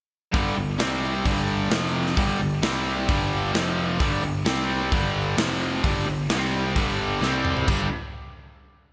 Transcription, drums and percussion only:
0.34 kick loud
0.34 open hi-hat medium
0.80 snare loud
0.80 open hi-hat medium
1.26 kick loud
1.26 open hi-hat medium
1.71 snare loud
1.71 open hi-hat medium
2.06 snare soft
2.17 kick loud
2.17 open hi-hat medium
2.63 snare loud
2.63 open hi-hat medium
3.09 kick loud
3.09 open hi-hat medium
3.55 snare loud
3.55 open hi-hat medium
4.00 kick loud
4.00 open hi-hat medium
4.46 snare loud
4.46 open hi-hat medium
4.92 kick loud
4.92 open hi-hat medium
5.38 snare loud
5.38 open hi-hat medium
5.84 kick loud
5.84 open hi-hat medium
6.30 snare loud
6.30 open hi-hat medium
6.76 kick loud
6.76 open hi-hat medium
7.23 snare medium
7.45 mid tom medium
7.57 floor tom medium
7.68 kick loud
7.68 crash medium

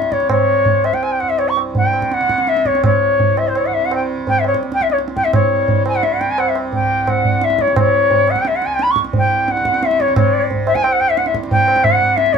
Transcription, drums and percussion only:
0.02 tabla te medium
0.12 tabla ke medium
0.20 tabla te medium
0.29 tabla na loud
0.29 tabla ge medium
0.65 tabla tin medium
0.65 tabla ge medium
0.84 tabla na medium
0.93 tabla ke medium
1.03 tabla na medium
1.20 tabla na medium
1.39 tabla na medium
1.57 tabla na medium
1.75 tabla tin medium
1.75 tabla ge medium
1.93 tabla na medium
2.02 tabla ke medium
2.12 tabla te medium
2.21 tabla te medium
2.29 tabla ke medium
2.38 tabla te medium
2.47 tabla te medium
2.57 tabla te medium
2.65 tabla ke medium
2.75 tabla te medium
2.84 tabla na loud
2.84 tabla ge medium
3.19 tabla tin medium
3.19 tabla ge medium
3.37 tabla na medium
3.55 tabla na medium
3.91 tabla na medium
4.27 tabla tin medium
4.27 tabla ge medium
4.44 tabla na medium
4.54 tabla ke medium
4.63 tabla te medium
4.72 tabla te medium
4.81 tabla ke medium
4.90 tabla te medium
4.98 tabla te medium
5.08 tabla te medium
5.17 tabla ke medium
5.25 tabla te medium
5.33 tabla na loud
5.33 tabla ge medium
5.68 tabla tin medium
5.68 tabla ge medium
5.86 tabla na medium
6.03 tabla te medium
6.21 tabla te medium
6.38 tabla na medium
6.55 tabla na medium
6.73 tabla tin medium
6.73 tabla ge medium
7.07 tabla na medium
7.07 tabla ge medium
7.25 tabla ge medium
7.41 tabla te medium
7.50 tabla te medium
7.59 tabla ke medium
7.68 tabla te medium
7.76 tabla na loud
7.76 tabla ge loud
8.11 tabla tin medium
8.11 tabla ge medium
8.28 tabla na medium
8.36 tabla ke medium
8.45 tabla te medium
8.62 tabla te medium
8.79 tabla te medium
8.87 tabla te medium
8.96 tabla ke medium
9.05 tabla te medium
9.13 tabla tin medium
9.13 tabla ge medium
9.48 tabla te medium
9.57 tabla te medium
9.65 tabla ke medium
9.74 tabla te medium
9.83 tabla te medium
9.91 tabla te medium
10.00 tabla ke medium
10.08 tabla te medium
10.16 tabla na loud
10.16 tabla ge loud
10.51 tabla tin medium
10.51 tabla ge medium
10.67 tabla na medium
10.75 tabla ke medium
10.84 tabla na medium
11.17 tabla te medium
11.26 tabla te medium
11.34 tabla ke medium
11.43 tabla te medium
11.51 tabla tin medium
11.51 tabla ge medium
11.68 tabla na medium
11.76 tabla ke medium
11.84 tabla na medium
11.84 tabla ge medium
12.01 tabla ge medium
12.18 tabla te medium
12.26 tabla te medium

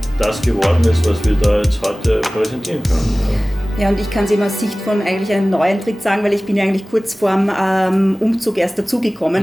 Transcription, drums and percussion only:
0.03 closed hi-hat medium
0.23 closed hi-hat medium
0.43 kick medium
0.43 closed hi-hat medium
0.64 clap loud
0.64 closed hi-hat medium
0.84 closed hi-hat medium
1.04 closed hi-hat medium
1.24 closed hi-hat medium
1.44 kick loud
1.44 closed hi-hat medium
1.64 kick loud
1.64 closed hi-hat medium
1.84 closed hi-hat medium
2.04 kick medium
2.04 closed hi-hat medium
2.25 clap loud
2.25 closed hi-hat medium
2.45 closed hi-hat medium
2.65 closed hi-hat medium
2.85 kick loud
2.85 crash medium

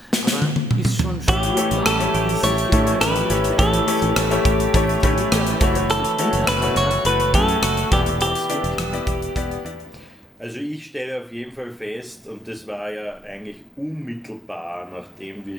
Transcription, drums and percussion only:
0.13 snare medium
0.27 snare medium
0.42 high tom medium
0.56 high tom medium
0.71 mid tom medium
0.85 mid tom medium
0.99 floor tom medium
1.28 kick medium
1.28 closed hi-hat medium
1.43 closed hi-hat soft
1.57 closed hi-hat medium
1.71 closed hi-hat soft
1.86 cross-stick loud
1.86 closed hi-hat medium
2.00 closed hi-hat soft
2.14 closed hi-hat medium
2.29 closed hi-hat soft
2.43 closed hi-hat medium
2.58 closed hi-hat soft
2.72 kick medium
2.72 closed hi-hat medium
2.87 closed hi-hat soft
3.01 cross-stick medium
3.01 closed hi-hat medium
3.16 closed hi-hat soft
3.30 closed hi-hat medium
3.44 closed hi-hat medium
3.59 kick medium
3.59 closed hi-hat medium
3.73 closed hi-hat soft
3.88 closed hi-hat medium
4.02 closed hi-hat soft
4.16 cross-stick loud
4.16 closed hi-hat medium
4.31 closed hi-hat soft
4.45 kick medium
4.45 closed hi-hat medium
4.60 closed hi-hat soft
4.74 kick medium
4.74 closed hi-hat medium
4.89 closed hi-hat soft
5.03 kick medium
5.03 closed hi-hat medium
5.18 closed hi-hat soft
5.32 cross-stick medium
5.32 closed hi-hat medium
5.47 closed hi-hat soft
5.61 kick medium
5.61 closed hi-hat medium
5.75 closed hi-hat medium
5.90 closed hi-hat medium
6.04 closed hi-hat soft
6.19 closed hi-hat medium
6.33 closed hi-hat soft
6.47 cross-stick loud
6.47 closed hi-hat medium
6.62 closed hi-hat soft
6.76 closed hi-hat medium
6.91 closed hi-hat medium
7.05 closed hi-hat medium
7.20 closed hi-hat soft
7.34 kick medium
7.34 closed hi-hat medium
7.48 closed hi-hat soft
7.63 cross-stick medium
7.63 closed hi-hat medium
7.77 closed hi-hat soft
7.92 kick medium
7.92 closed hi-hat medium
8.06 closed hi-hat medium
8.21 closed hi-hat medium
8.35 closed hi-hat soft
8.50 closed hi-hat medium
8.64 closed hi-hat soft
8.78 cross-stick loud
8.78 closed hi-hat medium
8.93 closed hi-hat soft
9.07 kick medium
9.07 closed hi-hat medium
9.22 closed hi-hat soft
9.36 kick medium
9.36 closed hi-hat medium
9.51 closed hi-hat soft
9.66 closed hi-hat medium
9.80 closed hi-hat soft
9.94 high tom soft
10.23 mid tom medium
10.37 floor tom medium

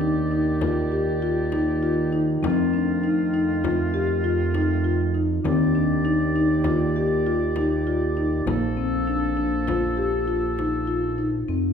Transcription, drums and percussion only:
0.01 frame drum soft
0.61 frame drum medium
0.92 frame drum soft
1.52 frame drum soft
2.13 frame drum soft
2.44 frame drum medium
3.05 frame drum soft
3.64 frame drum medium
3.95 frame drum soft
4.55 frame drum soft
5.15 frame drum soft
5.45 frame drum medium
6.05 frame drum soft
6.64 frame drum medium
6.95 frame drum soft
7.56 frame drum soft
8.17 frame drum soft
8.47 frame drum medium
9.68 frame drum medium
10.59 frame drum soft

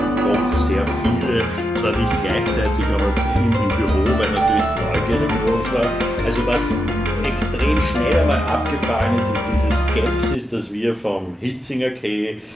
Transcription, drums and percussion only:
0.00 high conga soft
0.17 high conga soft
0.17 high timbale loud
0.34 high conga loud
0.34 high timbale loud
0.34 claves medium
0.52 high conga soft
0.52 low timbale medium
0.70 high conga soft
0.87 high conga soft
0.87 low timbale loud
0.87 claves medium
1.05 high conga medium
1.05 low timbale medium
1.22 high conga medium
1.22 low timbale medium
1.40 high conga soft
1.40 high timbale medium
1.40 claves medium
1.58 high conga soft
1.75 high conga loud
1.75 high timbale medium
1.93 high conga soft
1.93 high timbale medium
2.10 high conga soft
2.10 low conga medium
2.10 high timbale medium
2.10 claves medium
2.29 high conga soft
2.29 low conga medium
2.46 high conga medium
2.46 high timbale medium
2.46 low timbale medium
2.46 claves medium
2.64 high conga medium
2.81 high conga soft
2.81 high timbale medium
2.99 high conga soft
2.99 high timbale medium
3.17 high conga loud
3.17 high timbale medium
3.17 claves medium
3.35 high conga soft
3.52 high conga soft
3.52 high timbale medium
3.70 high conga soft
3.70 high timbale medium
3.70 claves medium
3.88 high conga medium
3.88 low timbale medium
4.06 high conga medium
4.06 high timbale medium
4.23 high conga soft
4.23 high timbale medium
4.23 claves medium
4.41 high conga soft
4.59 high conga loud
4.59 high timbale medium
4.77 high conga soft
4.77 high timbale medium
4.94 high conga soft
4.94 low conga medium
4.94 high timbale medium
4.94 claves medium
5.12 high conga soft
5.12 low conga medium
5.29 high conga medium
5.29 high timbale medium
5.29 low timbale medium
5.29 claves medium
5.47 high conga medium
5.65 high conga soft
5.65 high timbale medium
5.83 high conga soft
5.83 high timbale medium
6.00 high conga loud
6.00 high timbale medium
6.00 claves medium
6.18 high conga soft
6.35 high conga soft
6.35 high timbale medium
6.52 high conga soft
6.52 high timbale medium
6.52 claves medium
6.71 high conga medium
6.71 low timbale medium
6.88 high conga medium
6.88 high timbale medium
7.06 high conga soft
7.06 high timbale medium
7.06 claves medium
7.24 high conga soft
7.42 high conga loud
7.42 high timbale medium
7.59 high conga soft
7.59 high timbale medium
7.76 high conga soft
7.76 low conga medium
7.76 high timbale medium
7.76 claves medium
7.95 high conga soft
8.12 high conga medium
8.12 high timbale medium
8.12 low timbale medium
8.12 claves medium
8.30 high conga medium
8.48 high conga soft
8.48 high timbale medium
8.66 high conga soft
8.66 high timbale medium
8.83 high conga loud
8.83 high timbale loud
8.83 claves medium
9.00 high conga soft
9.18 high conga soft
9.18 high timbale medium
9.35 high conga soft
9.35 high timbale medium
9.35 claves medium
9.52 high conga medium
9.70 high conga medium
9.70 high timbale medium
9.88 high conga soft
9.88 high timbale medium
9.88 claves medium
10.06 high conga soft
10.23 high conga loud
10.23 high timbale medium

